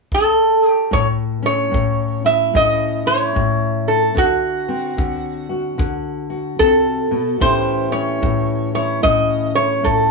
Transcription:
0.12 resonator guitar played with a steel bar A4, kick
0.69 resonator guitar played with a steel bar G4
0.91 steel-string acoustic guitar A2, resonator guitar played with a steel bar C#5, kick
1.42 steel-string acoustic guitar C#4, resonator guitar played with a steel bar C#5
1.71 steel-string acoustic guitar A2, kick
2.25 steel-string acoustic guitar E4, resonator guitar played with a steel bar E5
2.54 steel-string acoustic guitar A2 C#4, resonator guitar played with a steel bar D#5, kick
3.06 steel-string acoustic guitar E4, resonator guitar played with a steel bar C#5
3.35 steel-string acoustic guitar A2, kick
3.88 resonator guitar played with a steel bar A4
4.15 steel-string acoustic guitar D3, resonator guitar played with a steel bar F#4, kick
4.69 steel-string acoustic guitar C4
4.97 steel-string acoustic guitar D3, kick
5.49 steel-string acoustic guitar F#4
5.78 steel-string acoustic guitar D3, kick
6.30 steel-string acoustic guitar F#4
6.59 steel-string acoustic guitar C3, resonator guitar played with a steel bar A4, kick
7.11 steel-string acoustic guitar B2
7.40 steel-string acoustic guitar A2 E3 C#4 E4 G4, resonator guitar played with a steel bar C5, kick
7.92 steel-string acoustic guitar C#4, resonator guitar played with a steel bar C#5
8.22 steel-string acoustic guitar A2, kick
8.74 steel-string acoustic guitar E4, resonator guitar played with a steel bar C#5
9.03 steel-string acoustic guitar A2 C#4, resonator guitar played with a steel bar D#5, kick
9.55 steel-string acoustic guitar E4, resonator guitar played with a steel bar C#5
9.83 steel-string acoustic guitar A2, resonator guitar played with a steel bar A4, kick

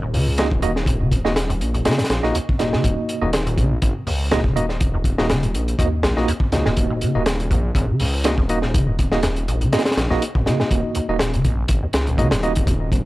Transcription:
0.02 acid bass D#1
0.13 detuned saw bass C#2, acid bass C#3, open hi-hat
0.26 acid bass F#2
0.38 tine electric piano A#3 D#4 F#4 D#5, snare, closed hi-hat
0.51 detuned saw bass D#1, kick
0.62 acid bass D#2, tine electric piano A#3 D#4 F#4 D#5, closed hi-hat
0.76 snare
0.86 acid bass D#1, kick, closed hi-hat
1.00 acid bass C#3
1.11 acid bass F#2, kick, closed hi-hat
1.25 detuned saw bass D#1, tine electric piano A#3 D#4 F#4 D#5, snare
1.36 snare, closed hi-hat
1.49 acid bass D#2, closed hi-hat
1.61 detuned saw bass A#1, closed hi-hat
1.74 acid bass D#1, closed hi-hat
1.85 acid bass C#3, tine electric piano A#3 D#4 F#4 D#5, snare, closed hi-hat
1.91 snare, closed hi-hat
1.98 acid bass F#2, snare, closed hi-hat
2.04 snare, closed hi-hat
2.10 detuned saw bass A#1, snare, closed hi-hat
2.23 detuned saw bass A#1, tine electric piano A#3 D#4 F#4 D#5, snare
2.35 acid bass D#2, closed hi-hat
2.49 kick
2.59 acid bass D#1, tine electric piano A#3 D#4 F#4 D#5, snare, closed hi-hat
2.73 acid bass C#3, snare
2.84 detuned saw bass D#1, acid bass F#2, kick, closed hi-hat
3.09 closed hi-hat
3.22 detuned saw bass D#1, acid bass D#2, tine electric piano A#3 D#4 F#4 D#5
3.33 snare, closed hi-hat
3.46 acid bass D#1, closed hi-hat
3.57 detuned saw bass A#1, acid bass C#3, kick, closed hi-hat
3.71 acid bass F#2
3.82 detuned saw bass G#1, kick, closed hi-hat
4.07 detuned saw bass C#2, acid bass D#2, open hi-hat
4.31 acid bass D#1, tine electric piano A#3 D#4 F#4 D#5, snare, closed hi-hat
4.44 detuned saw bass D#1, acid bass C#3, kick
4.56 acid bass F#2, tine electric piano A#3 D#4 F#4 D#5, closed hi-hat
4.69 snare
4.81 kick, closed hi-hat
4.94 acid bass D#2
5.04 kick, closed hi-hat
5.18 detuned saw bass D#1, acid bass D#1, tine electric piano A#3 D#4 F#4 D#5, snare
5.29 acid bass C#3, snare, closed hi-hat
5.43 acid bass F#2, closed hi-hat
5.54 detuned saw bass A#1, closed hi-hat
5.68 closed hi-hat
5.79 acid bass D#2, tine electric piano A#3 D#4 F#4 D#5, kick, closed hi-hat
6.03 detuned saw bass A#1, acid bass C#2, snare, closed hi-hat
6.17 detuned saw bass A#1, tine electric piano A#3 D#4 F#4 D#5, snare
6.28 acid bass D#2, closed hi-hat
6.40 kick
6.52 detuned saw bass C#2, acid bass D#2, tine electric piano A#3 D#4 F#4 D#5, snare, closed hi-hat
6.66 detuned saw bass D#1, acid bass G#2, snare
6.77 detuned saw bass D#1, kick, closed hi-hat
6.90 acid bass D#1
7.01 acid bass C#3, closed hi-hat
7.15 detuned saw bass D#1, acid bass F#2, tine electric piano A#3 D#4 F#4 D#5
7.26 snare, closed hi-hat
7.40 closed hi-hat
7.51 detuned saw bass A#1, acid bass D#2, kick, closed hi-hat
7.75 acid bass D#1, detuned saw bass G#1, kick, closed hi-hat
7.89 acid bass C#3
8.00 detuned saw bass C#2, acid bass F#2, open hi-hat
8.24 tine electric piano A#3 D#4 F#4 D#5, snare, closed hi-hat
8.38 detuned saw bass D#1, acid bass D#2, kick
8.49 tine electric piano A#3 D#4 F#4 D#5, closed hi-hat
8.62 acid bass D#1, snare
8.74 acid bass C#3, kick, closed hi-hat
8.87 acid bass F#2
8.99 kick, closed hi-hat
9.12 detuned saw bass D#1, tine electric piano A#3 D#4 F#4 D#5, snare
9.23 acid bass D#2, snare, closed hi-hat
9.36 closed hi-hat
9.48 acid bass D#1, detuned saw bass A#1, closed hi-hat
9.61 acid bass C#3, closed hi-hat
9.72 acid bass F#2, tine electric piano A#3 D#4 F#4 D#5, snare, closed hi-hat
9.79 snare, closed hi-hat
9.85 snare, closed hi-hat
9.91 snare, closed hi-hat
9.97 detuned saw bass A#1, snare, closed hi-hat
10.10 detuned saw bass A#1, acid bass D#2, tine electric piano A#3 D#4 F#4 D#5, snare
10.22 closed hi-hat
10.35 acid bass D#1, kick
10.46 acid bass C#3, tine electric piano A#3 D#4 F#4 D#5, snare, closed hi-hat
10.60 acid bass F#2, snare
10.71 detuned saw bass D#1, kick, closed hi-hat
10.95 acid bass D#2, closed hi-hat
11.09 detuned saw bass D#1, tine electric piano A#3 D#4 F#4 D#5
11.19 acid bass D#1, snare, closed hi-hat
11.34 acid bass C#3, closed hi-hat
11.44 detuned saw bass A#1, acid bass F#2, kick, closed hi-hat
11.68 detuned saw bass G#1, kick, closed hi-hat
11.83 acid bass D#2
11.93 detuned saw bass C#2, snare, closed hi-hat
12.07 acid bass D#1, closed hi-hat
12.18 acid bass C#3, tine electric piano A#3 D#4 F#4 D#5, kick, closed hi-hat
12.31 detuned saw bass D#1, acid bass F#2, snare, closed hi-hat
12.43 tine electric piano A#3 D#4 F#4 D#5, closed hi-hat
12.55 kick, closed hi-hat
12.67 acid bass D#2, kick, closed hi-hat
12.92 acid bass D#1, kick, closed hi-hat

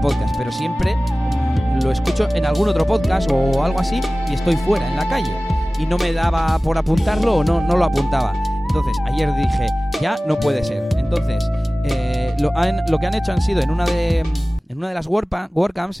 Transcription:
Already playing: 808-style bass A#1, tine electric piano A#2 A3 A#3 D4 C5, string section A#2 C4 D4, soft synth lead G5
0.09 soft synth lead A5, snare, closed hi-hat
0.34 closed hi-hat
0.58 closed hi-hat
0.77 soft synth lead A#5
0.83 808-style bass A#1, kick, closed hi-hat
1.07 soft synth lead G5, closed hi-hat
1.32 808-style bass D2, closed hi-hat
1.54 808-style bass A#1, tine electric piano A#2 A#3 D4 A4, kick
1.58 tine electric piano C5
1.81 closed hi-hat
2.06 soft synth lead D5, snare, closed hi-hat
2.30 closed hi-hat
2.55 closed hi-hat, open hi-hat
2.80 closed hi-hat
3.00 tine electric piano F3 C4
3.04 808-style bass F1, string section F3 C4 E4 A4, tine electric piano E4 G4, soft synth lead E5, kick, closed hi-hat
3.08 tine electric piano A4
3.29 soft synth lead F5, cross-stick, closed hi-hat
3.53 soft synth lead G5, closed hi-hat
3.78 closed hi-hat
4.02 snare, closed hi-hat
4.27 closed hi-hat
4.52 soft synth lead A5, closed hi-hat
4.76 cross-stick, closed hi-hat
5.01 closed hi-hat
5.25 closed hi-hat
5.50 808-style bass F1, kick
5.75 closed hi-hat
5.99 snare, closed hi-hat
6.23 808-style bass F1, kick, closed hi-hat
6.48 808-style bass F1, kick, open hi-hat
6.93 tine electric piano G3 D4
6.97 808-style bass G1, tine electric piano F4 A4, soft synth lead G5, kick, closed hi-hat, crash
7.02 tine electric piano B4
7.22 cross-stick, closed hi-hat
7.47 808-style bass G1, kick, closed hi-hat
7.71 closed hi-hat
7.96 soft synth lead A5, snare, closed hi-hat
8.20 closed hi-hat
8.45 closed hi-hat
8.63 soft synth lead B5
8.69 808-style bass G1, kick, closed hi-hat
8.94 soft synth lead G5, closed hi-hat
9.19 closed hi-hat
9.43 808-style bass G1, kick
9.68 closed hi-hat
9.93 soft synth lead D5, snare, closed hi-hat
10.17 closed hi-hat
10.38 tine electric piano A2 A3
10.42 tine electric piano D4 F4, closed hi-hat, open hi-hat
10.46 tine electric piano C5
10.67 closed hi-hat
10.91 808-style bass A1, soft synth lead E5, kick, closed hi-hat
11.16 cross-stick, closed hi-hat
11.40 closed hi-hat
11.65 closed hi-hat
11.89 soft synth lead F5, snare, closed hi-hat
12.14 closed hi-hat
12.39 soft synth lead F5, closed hi-hat
12.63 closed hi-hat
12.88 soft synth lead G5, closed hi-hat
13.12 closed hi-hat
13.37 808-style bass A1, soft synth lead A5, kick
13.62 closed hi-hat
13.86 snare, closed hi-hat
14.10 808-style bass A1, kick, closed hi-hat
14.35 closed hi-hat, open hi-hat

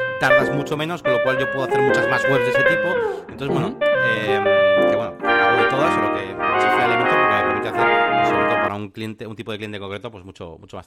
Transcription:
0.00 alto saxophone C5
0.08 upright bass G1
0.30 alto saxophone D5
0.39 upright bass F1, grand piano G3 C4 F4 A#4
0.72 upright bass A#1
1.04 upright bass D2, alto saxophone D5
1.25 alto saxophone C5
1.36 upright bass C#2, alto saxophone C#5
1.57 alto saxophone F4, muted upright bass stroke
1.69 upright bass G#2, alto saxophone G#4
1.87 grand piano F3 A#3 D#4 G4, alto saxophone C5
2.01 upright bass G2, alto saxophone C#5
2.23 alto saxophone C5
2.34 upright bass A#2, alto saxophone B4
2.54 alto saxophone C#5
2.64 upright bass G#2, alto saxophone C5
2.96 upright bass F2
3.29 upright bass D#2
3.48 grand piano F3 A#3 D#4 G4
3.60 upright bass D2
3.81 alto saxophone D5
3.92 upright bass C2, alto saxophone C5
4.16 alto saxophone D#4
4.23 upright bass G#1
4.27 alto saxophone G4
4.45 alto saxophone D5, muted upright bass stroke
4.56 upright bass A#1
4.76 grand piano D3 G3 C4 F4
4.88 upright bass D2
5.19 upright bass D#2, saxophone section D#3 G3 A#3 F4, trombone section A#3 D4 G4
5.25 trumpet section F4 A#4 D5 G5
5.51 upright bass F2, trombone section A#3 D4 G4
5.58 trumpet section F4 A#4 D5 G5
5.74 trombone section G3 A#3 D#4, trumpet section F4
5.78 trumpet section A#3 G4 D#5
5.84 upright bass G2
6.05 muted upright bass stroke
6.15 upright bass A#2
6.38 trombone section G3 A#3 D#4, trumpet section A#3 F4 G4 D#5
6.47 upright bass G#2, saxophone section G#3 C4 F#4, trombone section C4 D#4 F#4, trumpet section G#4
6.51 trumpet section D#4 C5 F#5
6.68 trombone section C4 D#4 F#4, trumpet section D#4 G#4 C5 F#5
6.79 upright bass F#2, trumpet section D4 F#4 A#4 F5, trombone section F4
6.99 trombone section C4 D#4 F#4, trumpet section C4 F#4 G#4 D#5
7.11 upright bass F2
7.43 upright bass D#2
7.74 upright bass C#2, trombone section G#3 A#3 F4, saxophone section A#3 C#4 F4, trumpet section A#4 F5
7.78 trumpet section D#4 G#4
8.06 upright bass C2, trombone section G#3 A#3 F4, trumpet section D#4 G#4 A#4 F5
8.27 trombone section G#3 A#3 D#4, trumpet section A#3 F4 G#4 D#5
8.39 upright bass A#1

